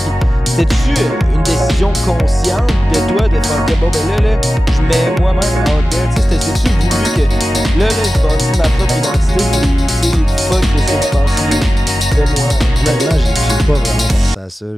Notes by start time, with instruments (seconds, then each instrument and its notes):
Already playing: fingered electric bass F#1, clean electric guitar D#3 A#3, violin section F#4 D#5 A#5
0.10 clean electric guitar A#3 C#4 F#4
0.21 fingered electric bass B1, clean electric guitar D#3 A#3 C#4 F#4, grand piano D#4 A#4 C#5, violin section D#4 C#5, kick
0.46 fingered electric bass B2, open hi-hat
0.60 muted fingered electric bass stroke, kick
0.70 fingered electric bass B1, clean electric guitar D#3 A#3 C#4 F#4, kick, snare
0.84 clean electric guitar A#3 C#4 F#4
0.95 fingered electric bass B2, clean electric guitar D#3 A#3 C#4 F#4, grand piano B3 D#4 A#4 C#5, open hi-hat
1.09 grand piano G#3 F4 F#4 C#5, clean electric guitar A#3 C#4 F#4
1.20 fingered electric bass D#2, clean electric guitar F#3 G#3 C#4 F4, violin section F5 G#5, kick
1.34 grand piano G#3 F4 F#4 C#5, clean electric guitar G#3 C#4 F4
1.44 fingered electric bass A#1, clean electric guitar F#3 G#3 C#4 F4, open hi-hat
1.59 grand piano G#3 F4 F#4 C#5
1.70 clean electric guitar F#3 G#3 C#4 F4, kick, snare
1.94 fingered electric bass A#1, clean electric guitar F#3 G#3 C#4 F4, open hi-hat
2.09 clean electric guitar G#3 C#4 F4
2.19 fingered electric bass F#2, clean electric guitar D#3 A#3 C#4 F#4, grand piano A#3 D#4 F#4 C#5, violin section D#5 A#5, kick
2.44 fingered electric bass F#1, open hi-hat
2.59 muted fingered electric bass stroke, kick
2.69 fingered electric bass F#2, clean electric guitar D#3 A#3 C#4 F#4, kick, snare
2.83 clean electric guitar A#3 C#4 F#4
2.93 fingered electric bass F#1, clean electric guitar D#3 A#3 C#4 F#4, grand piano A#3 D#4 F#4 C#5, open hi-hat
3.08 grand piano A#3 D#4 F#4 C#5, clean electric guitar A#3 C#4 F#4
3.19 fingered electric bass F#2, kick
3.32 grand piano A#3 D#4 F#4 C#5, clean electric guitar A#3 C#4 F#4
3.43 fingered electric bass F#1, clean electric guitar D#3 A#3 C#4 F#4, open hi-hat
3.57 grand piano A#3 D#4 F#4 C#5
3.68 fingered electric bass F#2, clean electric guitar A#3 C#4, kick, snare
3.92 fingered electric bass F#1, clean electric guitar D#3 A#3 C#4 F#4, open hi-hat
4.06 clean electric guitar A#3 C#4 F#4
4.17 clean electric guitar D#3 A#3 C#4 F#4, grand piano D#4 A#4 C#5, violin section D#4 C#5 A#5, kick
4.43 fingered electric bass B2, open hi-hat
4.57 muted fingered electric bass stroke, kick
4.67 fingered electric bass B1, clean electric guitar D#3 A#3 C#4 F#4, kick, snare
4.81 clean electric guitar A#3 C#4 F#4
4.92 fingered electric bass B2, clean electric guitar D#3 A#3 C#4 F#4, grand piano B3 D#4 A#4 C#5, open hi-hat
5.06 grand piano G#3 F4 F#4 C#5, clean electric guitar A#3 C#4 F#4
5.17 fingered electric bass D#2, clean electric guitar F#3 G#3 C#4 F4, violin section F5 G#5, kick
5.31 grand piano G#3 F4 F#4 C#5, clean electric guitar G#3 C#4 F4
5.41 fingered electric bass A#1, clean electric guitar F#3 G#3 C#4 F4, open hi-hat
5.56 grand piano G#3 F4 F#4 C#5
5.66 clean electric guitar F#3 G#3 C#4 F4, kick, snare
5.91 fingered electric bass A#1, clean electric guitar F#3 G#3 C#4 F4, open hi-hat
6.05 clean electric guitar G#3 C#4 F4
6.16 fingered electric bass F#2, clean electric guitar D#3 A#3 C#4 F#4, grand piano A#3 D#4 F#4 C#5, violin section D#5 A#5, kick, closed hi-hat, tambourine
6.31 tambourine
6.41 fingered electric bass F#1, open hi-hat
6.55 muted fingered electric bass stroke, kick, closed hi-hat, tambourine
6.66 fingered electric bass F#2, clean electric guitar D#3 A#3 C#4 F#4, kick, snare, closed hi-hat, tambourine
6.80 clean electric guitar A#3 C#4 F#4, tambourine
6.90 fingered electric bass F#1, clean electric guitar D#3 A#3 C#4 F#4, grand piano A#3 D#4 F#4 C#5, open hi-hat
7.05 grand piano A#3 D#4 F#4 C#5, closed hi-hat, tambourine
7.16 fingered electric bass F#2, kick, closed hi-hat, tambourine
7.29 grand piano A#3 D#4 F#4 C#5, clean electric guitar A#3 C#4 F#4, tambourine
7.40 fingered electric bass F#1, clean electric guitar D#3 A#3 C#4 F#4, open hi-hat
7.54 grand piano A#3 D#4 F#4 C#5, closed hi-hat, tambourine
7.65 fingered electric bass F#2, clean electric guitar D#3 A#3 C#4 F#4, kick, snare, closed hi-hat
7.80 tambourine
7.89 fingered electric bass F#1, clean electric guitar D#3 A#3 C#4 F#4, open hi-hat
8.04 clean electric guitar A#3 C#4 F#4, closed hi-hat, tambourine
8.14 fingered electric bass B1, clean electric guitar D#3 A#3 C#4 F#4, grand piano D#4 A#4 C#5, violin section D#4 C#5, kick, closed hi-hat, tambourine
8.29 tambourine
8.40 fingered electric bass B2, open hi-hat
8.54 muted fingered electric bass stroke, kick, closed hi-hat, tambourine
8.64 fingered electric bass B1, clean electric guitar D#3 A#3 C#4 F#4, kick, snare, closed hi-hat, tambourine
8.78 clean electric guitar A#3 C#4 F#4, tambourine
8.88 fingered electric bass B2, clean electric guitar D#3 A#3 C#4 F#4, grand piano B3 D#4 A#4 C#5, open hi-hat
9.03 grand piano G#3 F4 F#4 C#5, closed hi-hat, tambourine
9.13 fingered electric bass D#2, clean electric guitar F#3 G#3 C#4 F4, violin section C#5 F5 G#5, kick, closed hi-hat, tambourine
9.27 grand piano G#3 F4 F#4 C#5, clean electric guitar G#3 C#4 F4, tambourine
9.38 fingered electric bass A#1, clean electric guitar F#3 G#3 C#4 F4, open hi-hat
9.53 grand piano G#3 F4 F#4 C#5, closed hi-hat, tambourine
9.63 clean electric guitar F#3 G#3 C#4 F4, kick, snare, closed hi-hat, tambourine
9.78 tambourine
9.87 fingered electric bass A#1, clean electric guitar F#3 G#3 C#4 F4, open hi-hat
10.02 clean electric guitar G#3 C#4 F4, closed hi-hat, tambourine
10.12 fingered electric bass F#2, clean electric guitar D#3 A#3 C#4 F#4, grand piano A#3 D#4 F#4 C#5, violin section D#5 A#5, kick, closed hi-hat, tambourine
10.28 tambourine
10.38 fingered electric bass F#1, open hi-hat
10.52 muted fingered electric bass stroke, kick, closed hi-hat, tambourine
10.62 fingered electric bass F#2, clean electric guitar D#3 A#3 C#4 F#4, kick, snare, closed hi-hat, tambourine
10.76 clean electric guitar A#3 C#4 F#4, tambourine
10.87 fingered electric bass F#1, clean electric guitar D#3 A#3 C#4 F#4, grand piano A#3 D#4 F#4 C#5, open hi-hat
11.01 grand piano A#3 D#4 F#4 C#5, closed hi-hat, tambourine
11.12 fingered electric bass F#2, kick, closed hi-hat, tambourine
11.26 grand piano A#3 D#4 F#4 C#5, clean electric guitar A#3 C#4 F#4, tambourine
11.36 fingered electric bass F#1, clean electric guitar D#3 A#3 C#4 F#4, open hi-hat
11.50 grand piano A#3 D#4 F#4 C#5, clean electric guitar A#3 C#4 F#4, closed hi-hat, tambourine
11.61 fingered electric bass F#2, clean electric guitar D#3 A#3 C#4 F#4, kick, snare, closed hi-hat
11.77 tambourine
11.86 fingered electric bass F#1, clean electric guitar D#3 A#3 C#4 F#4, open hi-hat
12.00 clean electric guitar A#3 C#4 F#4, closed hi-hat, tambourine
12.11 fingered electric bass B1, clean electric guitar D#3 A#3 C#4 F#4, grand piano D#4 A#4 C#5, violin section D#4 C#5, kick, closed hi-hat, tambourine
12.26 tambourine
12.36 fingered electric bass B2, open hi-hat
12.50 muted fingered electric bass stroke, kick, closed hi-hat, tambourine
12.60 fingered electric bass B1, clean electric guitar D#3 A#3 C#4 F#4, kick, snare, closed hi-hat, tambourine
12.74 clean electric guitar A#3 C#4 F#4, tambourine
12.85 fingered electric bass B2, clean electric guitar D#3 A#3 C#4 F#4, grand piano B3 D#4 A#4 C#5, open hi-hat
12.99 grand piano G#3 F4 F#4 C#5, clean electric guitar C#4 F#4, open hi-hat, tambourine
13.10 fingered electric bass D#2, clean electric guitar F#3 G#3 C#4 F4, violin section F5 G#5, kick, closed hi-hat, tambourine
13.24 grand piano G#3 F4 F#4 C#5, clean electric guitar G#3 C#4 F4, tambourine
13.35 fingered electric bass A#1, clean electric guitar F#3 G#3 C#4 F4, open hi-hat
13.49 grand piano G#3 F4 F#4 C#5, closed hi-hat, tambourine
13.60 clean electric guitar F#3 G#3 C#4 F4, kick, snare, closed hi-hat
13.75 tambourine
13.84 fingered electric bass A#1, clean electric guitar F#3 G#3 C#4 F4, open hi-hat
13.98 clean electric guitar G#3 C#4 F4, closed hi-hat, tambourine
14.09 fingered electric bass F#2, clean electric guitar D#3 A#3 C#4 F#4, grand piano A#3 D#4 F#4 C#5, violin section F#4 D#5 A#5, kick, closed hi-hat, tambourine, crash
14.24 tambourine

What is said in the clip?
Puis c'était-tu euh, une décision consciente de toi de faire comme, bon, ben là, là, je mets moi-même out there, tu sais, c'était- c'était-tu voulu que là, là, je bâtis ma propre identité, puis, tu sais, fuck, qu'est-ce que vous pensez de moi? Honnêtement, j'ai pas vraiment pensé à ça.